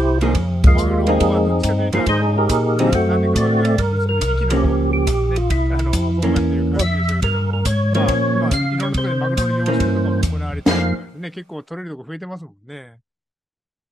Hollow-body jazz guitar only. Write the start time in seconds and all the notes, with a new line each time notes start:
0.22 F3 A#3 D#4 G#4
1.08 F3 A#3 D#4 G#4
1.93 F3 A#3 D#4 G#4
2.80 D3 F#3 C4 D#4
4.51 F3 A#3 C#4
6.23 E3 A#3 C#4
7.95 F3 A#3 C#4
9.68 E3 A#3 C#4
10.67 F3 A#3 D#4 G#4